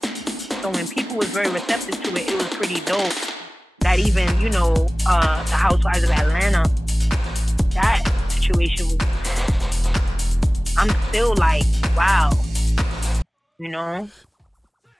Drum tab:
CC |--------------------------------|--------------------------------|x-------------------------------|--------------------------------|
RD |--------------------------------|--------------------------------|--------------------------------|--------------------------------|
HH |x-x-o-x-x-x-o-x-x-x-o-x-x-x-o-x-|x-x-o---x-x-o-x-x-x-o-x---------|x-x-o-x-x-x-o-x-x-x-o-x-x-x-o-x-|x-x-o-x-x-x-o-x-x-x-o-x-x-x-o-x-|
SH |x-x-x-x-x-x-x-x-x-x-x-x-x-x-x-x-|x-x-x-x-x-x-x-x-x-x-x-x---------|x---x-x-x---x-x-x---x-x-x---x-x-|x---x-x-x---x-x-x---x-x-x---x-x-|
CP |--------------------------------|--------------------------------|--------x---------------x-------|--------x---------------x-------|
SD |o---o---o---o---o---o---o-o-o---|o-o-o-o-o-o-o-o-oooooooo--------|--------o---------------o-o-o---|------o-o---------------o-o-----|
BD |o---o---o-------o-------o-------|o---o---o-------o---------------|o---o---o-------o-------o-------|o-------o-------o-------o-------|

CC |--------------------------------|--------------------------------|--------------------------------|
RD |--------------------------------|--------------------------------|x-------x-------x-------x-------|
HH |x-x-o-x-x-x-o-x-x-x-o-x-x-x-o-x-|x-x-o-x-x-x-o-x-x-x-o-x-x-x-o-x-|x-x-o-x-x-x-o-x-x-x-o-x-x-x-o-x-|
SH |x---x-x-x---x-x-x---x-x-x---x-x-|x-x-x-x-x---x-x-x-x-x-x-x---x-x-|x---x-x-x---x-x-x---x-x-x---x-x-|
CP |--------x---------------x-------|--------x---------------x-------|--------x---------------x-------|
SD |--------o---------------o-o-o-o-|o-o---o-o---------------o-o-----|--------o---------------o-o-o---|
BD |o---o---o-------o-------o-------|o-------o-------o-------o-------|o---o---o-------o-------o-------|